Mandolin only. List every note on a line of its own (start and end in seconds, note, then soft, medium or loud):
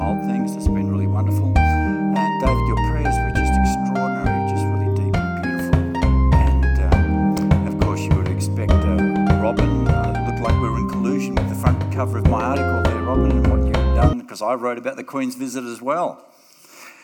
0.00 0.42 G5 medium
1.56 2.12 G5 medium
2.16 2.46 A#5 medium
2.47 2.74 C6 medium
2.77 3.05 A#5 medium
3.05 3.34 G5 medium
3.35 3.95 G5 medium
3.95 4.26 F5 medium
4.26 4.88 G5 medium
5.14 5.41 F5 medium
5.43 5.94 G#5 medium
5.95 6.01 A#5 medium
6.02 6.30 C6 medium
6.32 6.60 A#5 medium
6.63 6.92 G#5 medium
6.92 7.55 G5 medium
8.69 8.97 D#5 medium
8.98 9.30 G5 medium
9.27 9.57 F5 medium
9.57 9.86 D#5 medium
9.86 10.18 F5 medium
10.15 10.44 G5 medium
10.45 11.61 C6 medium
12.56 12.87 F5 medium
12.87 13.73 D5 medium
13.74 14.01 C5 medium
14.02 14.13 D#5 medium